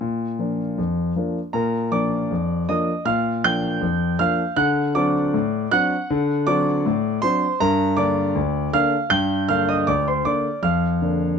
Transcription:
0.00 0.34 A#2 medium
0.00 0.75 F4 soft
0.00 0.78 A#4 medium
0.39 0.60 F3 soft
0.39 0.60 A#3 soft
0.39 0.61 D4 soft
0.78 1.11 F2 medium
1.16 1.37 F3 soft
1.16 1.38 A#3 soft
1.16 1.38 D4 soft
1.53 1.86 A#2 medium
1.53 1.90 A#4 medium
1.53 1.92 A#5 medium
1.92 2.13 F3 soft
1.92 2.14 A#3 soft
1.92 2.14 D4 soft
1.92 2.65 D5 medium
1.92 2.68 D6 medium
2.31 2.63 F2 medium
2.69 2.90 F3 soft
2.69 2.90 A#3 soft
2.69 2.90 D4 soft
2.69 3.04 D#5 medium
2.69 3.07 D#6 medium
3.05 3.38 A#2 medium
3.05 3.42 F5 medium
3.05 3.44 F6 medium
3.44 3.65 F3 soft
3.44 3.66 A#3 soft
3.44 3.66 D4 soft
3.44 4.16 G5 medium
3.44 4.20 G6 medium
3.81 4.14 F2 medium
4.19 4.41 F3 soft
4.19 4.41 A#3 soft
4.19 4.41 D4 soft
4.19 4.56 F5 medium
4.19 4.58 F6 medium
4.56 4.89 D3 medium
4.56 4.93 F#5 medium
4.56 4.95 F#6 loud
4.95 5.16 F#3 soft
4.95 5.17 C4 soft
4.95 5.17 D4 medium
4.95 5.68 D5 medium
4.95 5.71 D6 medium
5.34 5.66 A2 medium
5.71 5.93 F#3 soft
5.71 5.93 C4 soft
5.71 5.93 D4 medium
5.71 6.44 F#5 medium
5.71 6.47 F#6 loud
6.10 6.42 D3 medium
6.47 6.68 F#3 medium
6.47 6.68 C4 soft
6.47 6.69 D4 medium
6.47 7.19 D5 medium
6.47 7.23 D6 medium
6.86 7.18 A2 medium
7.22 7.44 F#3 soft
7.22 7.44 C4 medium
7.22 7.44 D4 medium
7.22 7.59 C5 medium
7.22 7.60 C6 loud
7.60 7.93 G2 medium
7.60 7.96 A#4 medium
7.60 7.98 A#5 loud
7.97 8.18 D3 medium
7.97 8.19 A#3 medium
7.97 8.19 D4 medium
7.97 8.70 D5 medium
7.97 8.73 D6 medium
8.35 8.68 D2 medium
8.73 8.94 D3 soft
8.73 8.94 A#3 soft
8.73 8.95 D4 medium
8.73 9.09 F5 medium
8.73 9.12 F6 loud
9.10 9.43 G2 medium
9.10 9.47 G5 medium
9.10 9.49 G6 medium
9.49 9.70 D3 soft
9.49 9.71 A#3 soft
9.49 9.71 D4 soft
9.49 9.68 F5 medium
9.49 9.68 F6 medium
9.69 9.87 D#5 medium
9.69 9.88 D#6 medium
9.87 10.20 D2 medium
9.87 10.06 D5 medium
9.87 10.07 D6 medium
10.08 10.25 C5 medium
10.08 10.26 C6 medium
10.25 10.46 D3 soft
10.25 10.46 A#3 soft
10.25 10.47 D4 soft
10.25 10.62 D5 medium
10.25 10.64 D6 medium
10.63 10.96 F2 medium
10.63 11.39 F5 medium
10.63 11.39 F6 medium
11.01 11.23 D3 soft
11.01 11.23 A#3 soft
11.01 11.23 D4 soft

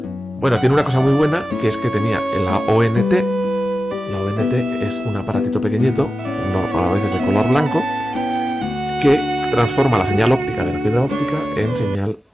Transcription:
0.00 2.95 F#2 medium
0.00 0.14 B3 soft
0.00 0.53 C#4 soft
0.00 1.01 E4 soft
0.53 1.50 C#4 medium
0.53 0.65 F#5 medium
0.63 0.71 G5 medium
0.69 0.82 F#5 medium
0.80 0.88 E5 medium
0.87 1.02 F#5 medium
1.01 1.52 E4 medium
1.01 1.52 D5 medium
1.50 2.47 A3 soft
1.50 1.98 C#4 soft
1.50 2.49 E4 medium
1.50 2.96 C#5 medium
1.99 2.47 C#4 medium
2.48 3.06 A3 soft
2.48 3.06 C#4 soft
2.48 3.44 E4 soft
2.95 5.79 G3 medium
2.95 3.92 B4 medium
3.44 4.39 E4 medium
3.91 4.38 G4 medium
3.91 4.37 D5 medium
4.37 5.33 B3 medium
4.37 4.86 E4 medium
4.37 5.32 G4 medium
4.37 5.39 E5 medium
4.86 5.34 E4 medium
5.33 6.29 B3 medium
5.33 6.26 E4 medium
5.33 5.89 G4 medium
5.77 8.62 A2 medium
5.77 8.63 B3 medium
6.19 6.27 E5 medium
6.26 7.20 C#4 medium
6.26 6.72 D5 medium
6.71 7.20 E4 medium
6.71 6.80 C#5 medium
6.78 6.88 B4 medium
6.86 7.13 C#5 medium
7.12 7.21 F#5 medium
7.19 8.14 B3 medium
7.19 7.66 C#4 medium
7.19 8.14 E4 medium
7.19 7.60 E5 loud
7.58 7.67 B5 medium
7.66 8.13 C#4 medium
7.66 8.13 A5 loud
8.14 8.71 B3 soft
8.14 8.71 C#4 soft
8.14 8.72 E4 medium
8.14 8.63 G5 loud
8.61 11.58 D2 medium
8.61 11.09 F#4 loud
8.61 10.59 F#5 loud
9.11 10.11 D4 medium
9.61 10.10 F#4 medium
10.10 11.09 A3 soft
10.10 10.60 D4 soft
10.10 11.10 F#4 medium
10.60 11.11 D4 medium
11.09 11.69 A3 soft
11.09 11.55 D4 medium
11.09 11.95 D4 soft
11.09 11.69 F#4 soft
11.09 11.59 C#5 medium
11.58 11.95 E2 medium
11.58 11.95 D4 medium
11.58 11.95 B4 medium

